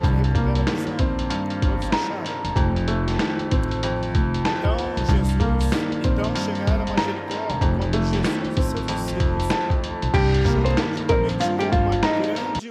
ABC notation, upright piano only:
X:1
M:4/4
L:1/8
Q:"Swing 16ths" 1/4=95
K:Cdor
V:1 name="Upright piano" clef=bass
G,, B, E, C G,,2 b2 | F,, A, E, C F,,2 a2 | G,, B, E, C G,,2 b2 | F,, A, E, C F,,2 a2 |
G,, B, E, C G,,2 b2 |]